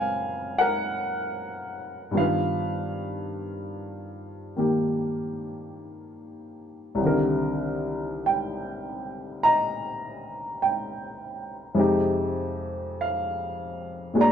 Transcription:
0.00 2.14 F#2 soft
0.00 2.14 C#3 soft
0.00 2.13 F3 soft
0.00 2.15 A#3 soft
0.00 2.16 C4 soft
0.00 2.16 G#4 soft
0.00 0.59 A#4 soft
0.00 2.17 F5 medium
0.00 0.54 G#5 medium
0.58 2.13 A#4 medium
0.58 2.12 F#5 medium
2.11 6.97 G2 soft
2.11 4.55 D#3 soft
2.11 6.98 F3 soft
2.11 6.99 B3 soft
2.17 7.00 F4 medium
2.17 4.54 B4 soft
2.17 4.53 F5 medium
4.56 6.99 D#3 soft
4.56 6.99 A#3 soft
4.56 7.00 G4 soft
6.95 11.76 C2 soft
6.99 11.74 C3 soft
6.99 11.79 D#3 soft
7.04 11.81 D3 soft
7.04 11.82 A#4 soft
8.26 9.46 G5 medium
9.43 11.77 D#5 medium
9.43 10.57 A#5 medium
10.62 11.76 G5 medium
11.75 14.14 F2 soft
11.75 14.15 C3 soft
11.75 14.14 G#3 soft
11.79 14.16 D#4 soft
11.79 14.17 G4 medium
13.01 14.21 F5 medium
14.14 14.31 A#2 soft
14.14 14.31 G#3 soft
14.14 14.31 A#3 soft
14.14 14.31 D4 soft
14.14 14.31 F#4 soft
14.14 14.31 G#4 soft
14.21 14.31 D5 medium
14.21 14.31 A#5 medium

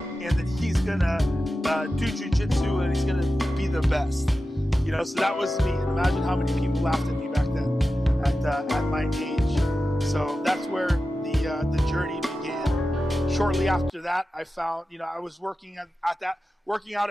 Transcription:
0.00 1.18 G#3 medium
0.00 1.17 D4 medium
0.00 1.18 F#4 medium
0.00 1.16 C#5 medium
0.30 0.55 B1 medium
0.30 kick medium
0.30 closed hi-hat soft
0.57 0.77 E2 loud
0.57 closed hi-hat soft
0.75 1.15 F#2 medium
0.75 kick medium
0.75 closed hi-hat medium
1.01 kick medium
1.19 1.43 F#1 medium
1.19 2.52 G#3 medium
1.19 2.51 C#4 soft
1.19 2.53 D4 soft
1.19 2.53 F#4 medium
1.19 kick medium
1.19 closed hi-hat medium
1.46 closed hi-hat soft
1.64 muted fingered electric bass stroke soft
1.64 cross-stick loud
1.64 closed hi-hat medium
1.92 2.07 F#1 medium
2.07 closed hi-hat medium
2.33 2.53 G#1 medium
2.33 kick medium
2.50 4.25 C#2 medium
2.50 5.11 B3 medium
2.50 5.13 C#4 medium
2.50 kick loud
2.50 closed hi-hat medium
2.54 2.61 D#4 medium
2.54 5.15 G4 medium
2.61 5.17 E4 medium
2.95 closed hi-hat medium
3.22 closed hi-hat soft
3.40 cross-stick loud
3.40 closed hi-hat medium
3.82 kick medium
3.82 closed hi-hat soft
4.28 muted fingered electric bass stroke soft
4.28 kick medium
4.28 closed hi-hat medium
4.57 4.94 G1 medium
4.72 kick medium
4.72 closed hi-hat medium
5.17 5.42 B4 soft
5.17 5.42 E5 medium
5.17 cross-stick loud
5.17 closed hi-hat medium
5.43 5.61 G4 soft
5.43 5.60 C#5 medium
5.59 6.00 F#1 medium
5.59 5.86 F#4 medium
5.59 5.85 B4 medium
5.59 kick medium
5.59 closed hi-hat medium
5.87 6.01 C#4 medium
5.87 6.08 G4 medium
6.02 7.15 B1 medium
6.02 8.67 D3 medium
6.02 8.67 A3 medium
6.02 8.64 C#4 medium
6.02 8.65 D4 medium
6.02 8.67 E4 medium
6.02 8.67 C#5 medium
6.02 kick loud
6.02 closed hi-hat medium
6.07 8.67 E4 medium
6.07 6.15 G4 medium
6.15 8.71 A4 medium
6.47 closed hi-hat medium
6.75 closed hi-hat soft
6.93 cross-stick loud
6.93 closed hi-hat medium
7.35 7.60 B1 medium
7.35 kick medium
7.35 closed hi-hat soft
7.65 7.81 B2 medium
7.81 8.21 B1 medium
7.81 kick medium
7.81 closed hi-hat medium
8.06 kick medium
8.25 8.49 B1 medium
8.25 kick medium
8.25 closed hi-hat medium
8.52 closed hi-hat soft
8.68 8.93 G#1 medium
8.68 9.57 C3 medium
8.68 9.57 A#3 medium
8.68 9.57 C4 medium
8.68 9.58 D#4 medium
8.68 9.57 F4 medium
8.68 9.58 F4 medium
8.68 9.59 A#4 medium
8.68 cross-stick loud
8.68 closed hi-hat medium
8.97 9.13 G#1 medium
9.12 closed hi-hat medium
9.38 9.56 D2 medium
9.38 kick medium
9.38 closed hi-hat soft
9.55 10.20 G1 loud
9.55 12.64 B2 medium
9.55 12.64 A3 medium
9.55 12.61 D4 medium
9.55 12.62 E4 medium
9.55 12.64 E4 medium
9.55 kick loud
9.55 closed hi-hat medium
9.60 12.64 A4 medium
9.60 12.65 B4 medium
10.01 closed hi-hat medium
10.28 closed hi-hat soft
10.47 cross-stick loud
10.47 closed hi-hat medium
10.89 kick medium
10.89 closed hi-hat soft
11.34 muted fingered electric bass stroke soft
11.34 kick medium
11.34 closed hi-hat medium
11.62 12.00 D2 medium
11.78 12.21 G4 medium
11.78 12.20 B4 medium
11.78 kick medium
11.78 closed hi-hat medium
12.23 12.48 F#4 medium
12.23 12.47 A4 medium
12.23 cross-stick loud
12.23 closed hi-hat medium
12.49 12.66 E4 medium
12.49 12.66 G4 medium
12.64 13.90 E1 medium
12.64 13.90 D3 medium
12.64 13.90 G#3 medium
12.64 13.90 D4 medium
12.64 12.92 D4 medium
12.64 13.90 F#4 medium
12.64 13.90 C#5 medium
12.64 kick loud
12.64 closed hi-hat medium
12.68 12.92 F#4 medium
12.68 13.90 G#4 medium
12.68 12.76 C5 medium
12.78 13.90 C#5 medium
12.93 13.90 B3 medium
12.93 13.90 D4 medium
13.10 closed hi-hat medium
13.54 closed hi-hat medium

